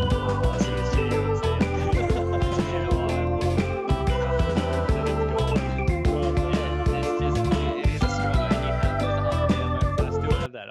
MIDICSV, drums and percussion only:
0, 0, Header, 1, 2, 480
1, 0, Start_track
1, 0, Tempo, 493421
1, 116, Time_signature, 4, 2, 24, 8
1, 10174, End_track
2, 0, Start_track
2, 0, Title_t, "Drums"
2, 24, Note_on_c, 9, 43, 83
2, 100, Note_on_c, 9, 42, 99
2, 110, Note_on_c, 9, 36, 110
2, 121, Note_off_c, 9, 43, 0
2, 197, Note_off_c, 9, 42, 0
2, 208, Note_off_c, 9, 36, 0
2, 271, Note_on_c, 9, 38, 33
2, 369, Note_off_c, 9, 38, 0
2, 424, Note_on_c, 9, 36, 89
2, 426, Note_on_c, 9, 42, 67
2, 507, Note_on_c, 9, 38, 36
2, 521, Note_off_c, 9, 36, 0
2, 523, Note_off_c, 9, 42, 0
2, 589, Note_off_c, 9, 38, 0
2, 589, Note_on_c, 9, 38, 127
2, 597, Note_on_c, 9, 42, 85
2, 686, Note_off_c, 9, 38, 0
2, 695, Note_off_c, 9, 42, 0
2, 751, Note_on_c, 9, 42, 47
2, 848, Note_off_c, 9, 42, 0
2, 906, Note_on_c, 9, 36, 81
2, 907, Note_on_c, 9, 42, 88
2, 1003, Note_off_c, 9, 36, 0
2, 1005, Note_off_c, 9, 42, 0
2, 1079, Note_on_c, 9, 42, 81
2, 1176, Note_off_c, 9, 42, 0
2, 1396, Note_on_c, 9, 42, 79
2, 1493, Note_off_c, 9, 42, 0
2, 1564, Note_on_c, 9, 38, 99
2, 1564, Note_on_c, 9, 42, 72
2, 1661, Note_off_c, 9, 38, 0
2, 1661, Note_off_c, 9, 42, 0
2, 1872, Note_on_c, 9, 36, 80
2, 1875, Note_on_c, 9, 42, 75
2, 1969, Note_off_c, 9, 36, 0
2, 1972, Note_off_c, 9, 42, 0
2, 2040, Note_on_c, 9, 36, 119
2, 2044, Note_on_c, 9, 42, 97
2, 2137, Note_off_c, 9, 36, 0
2, 2141, Note_off_c, 9, 42, 0
2, 2352, Note_on_c, 9, 36, 88
2, 2360, Note_on_c, 9, 42, 68
2, 2437, Note_on_c, 9, 38, 37
2, 2449, Note_off_c, 9, 36, 0
2, 2458, Note_off_c, 9, 42, 0
2, 2517, Note_off_c, 9, 38, 0
2, 2517, Note_on_c, 9, 38, 127
2, 2526, Note_on_c, 9, 42, 84
2, 2614, Note_off_c, 9, 38, 0
2, 2623, Note_off_c, 9, 42, 0
2, 2830, Note_on_c, 9, 42, 88
2, 2831, Note_on_c, 9, 36, 88
2, 2928, Note_off_c, 9, 36, 0
2, 2928, Note_off_c, 9, 42, 0
2, 3003, Note_on_c, 9, 42, 76
2, 3101, Note_off_c, 9, 42, 0
2, 3318, Note_on_c, 9, 42, 86
2, 3405, Note_off_c, 9, 42, 0
2, 3405, Note_on_c, 9, 42, 52
2, 3485, Note_off_c, 9, 42, 0
2, 3485, Note_on_c, 9, 38, 89
2, 3485, Note_on_c, 9, 42, 72
2, 3583, Note_off_c, 9, 38, 0
2, 3583, Note_off_c, 9, 42, 0
2, 3795, Note_on_c, 9, 36, 74
2, 3796, Note_on_c, 9, 42, 67
2, 3893, Note_off_c, 9, 36, 0
2, 3893, Note_off_c, 9, 42, 0
2, 3959, Note_on_c, 9, 42, 93
2, 3962, Note_on_c, 9, 36, 108
2, 4056, Note_off_c, 9, 42, 0
2, 4059, Note_off_c, 9, 36, 0
2, 4274, Note_on_c, 9, 36, 86
2, 4278, Note_on_c, 9, 42, 65
2, 4363, Note_on_c, 9, 38, 30
2, 4372, Note_off_c, 9, 36, 0
2, 4375, Note_off_c, 9, 42, 0
2, 4443, Note_off_c, 9, 38, 0
2, 4443, Note_on_c, 9, 38, 125
2, 4452, Note_on_c, 9, 42, 90
2, 4540, Note_off_c, 9, 38, 0
2, 4549, Note_off_c, 9, 42, 0
2, 4599, Note_on_c, 9, 42, 52
2, 4697, Note_off_c, 9, 42, 0
2, 4754, Note_on_c, 9, 36, 93
2, 4754, Note_on_c, 9, 42, 88
2, 4851, Note_off_c, 9, 36, 0
2, 4851, Note_off_c, 9, 42, 0
2, 4927, Note_on_c, 9, 42, 75
2, 5024, Note_off_c, 9, 42, 0
2, 5239, Note_on_c, 9, 42, 89
2, 5326, Note_off_c, 9, 42, 0
2, 5326, Note_on_c, 9, 42, 57
2, 5408, Note_off_c, 9, 42, 0
2, 5408, Note_on_c, 9, 38, 92
2, 5408, Note_on_c, 9, 42, 67
2, 5505, Note_off_c, 9, 38, 0
2, 5505, Note_off_c, 9, 42, 0
2, 5717, Note_on_c, 9, 36, 84
2, 5721, Note_on_c, 9, 42, 73
2, 5814, Note_off_c, 9, 36, 0
2, 5818, Note_off_c, 9, 42, 0
2, 5884, Note_on_c, 9, 36, 125
2, 5887, Note_on_c, 9, 42, 98
2, 5981, Note_off_c, 9, 36, 0
2, 5985, Note_off_c, 9, 42, 0
2, 6047, Note_on_c, 9, 38, 35
2, 6145, Note_off_c, 9, 38, 0
2, 6194, Note_on_c, 9, 36, 90
2, 6199, Note_on_c, 9, 42, 65
2, 6291, Note_off_c, 9, 36, 0
2, 6296, Note_off_c, 9, 42, 0
2, 6355, Note_on_c, 9, 38, 121
2, 6364, Note_on_c, 9, 42, 89
2, 6452, Note_off_c, 9, 38, 0
2, 6461, Note_off_c, 9, 42, 0
2, 6673, Note_on_c, 9, 36, 94
2, 6674, Note_on_c, 9, 42, 89
2, 6770, Note_off_c, 9, 36, 0
2, 6772, Note_off_c, 9, 42, 0
2, 6837, Note_on_c, 9, 42, 80
2, 6935, Note_off_c, 9, 42, 0
2, 7154, Note_on_c, 9, 42, 83
2, 7243, Note_off_c, 9, 42, 0
2, 7243, Note_on_c, 9, 42, 52
2, 7316, Note_off_c, 9, 42, 0
2, 7316, Note_on_c, 9, 38, 91
2, 7316, Note_on_c, 9, 42, 74
2, 7414, Note_off_c, 9, 38, 0
2, 7414, Note_off_c, 9, 42, 0
2, 7628, Note_on_c, 9, 46, 51
2, 7633, Note_on_c, 9, 36, 84
2, 7726, Note_off_c, 9, 46, 0
2, 7730, Note_off_c, 9, 36, 0
2, 7797, Note_on_c, 9, 42, 94
2, 7799, Note_on_c, 9, 36, 123
2, 7895, Note_off_c, 9, 42, 0
2, 7897, Note_off_c, 9, 36, 0
2, 7959, Note_on_c, 9, 38, 31
2, 8056, Note_off_c, 9, 38, 0
2, 8110, Note_on_c, 9, 36, 89
2, 8110, Note_on_c, 9, 42, 67
2, 8207, Note_off_c, 9, 36, 0
2, 8207, Note_off_c, 9, 42, 0
2, 8276, Note_on_c, 9, 38, 124
2, 8285, Note_on_c, 9, 42, 89
2, 8374, Note_off_c, 9, 38, 0
2, 8383, Note_off_c, 9, 42, 0
2, 8588, Note_on_c, 9, 36, 94
2, 8590, Note_on_c, 9, 42, 84
2, 8685, Note_off_c, 9, 36, 0
2, 8687, Note_off_c, 9, 42, 0
2, 8752, Note_on_c, 9, 42, 77
2, 8849, Note_off_c, 9, 42, 0
2, 9066, Note_on_c, 9, 42, 78
2, 9164, Note_off_c, 9, 42, 0
2, 9236, Note_on_c, 9, 38, 96
2, 9236, Note_on_c, 9, 42, 69
2, 9333, Note_off_c, 9, 38, 0
2, 9333, Note_off_c, 9, 42, 0
2, 9543, Note_on_c, 9, 42, 73
2, 9548, Note_on_c, 9, 36, 82
2, 9640, Note_off_c, 9, 42, 0
2, 9645, Note_off_c, 9, 36, 0
2, 9708, Note_on_c, 9, 42, 90
2, 9714, Note_on_c, 9, 36, 109
2, 9805, Note_off_c, 9, 42, 0
2, 9811, Note_off_c, 9, 36, 0
2, 10024, Note_on_c, 9, 36, 86
2, 10025, Note_on_c, 9, 42, 66
2, 10112, Note_on_c, 9, 38, 32
2, 10122, Note_off_c, 9, 36, 0
2, 10122, Note_off_c, 9, 42, 0
2, 10174, Note_off_c, 9, 38, 0
2, 10174, End_track
0, 0, End_of_file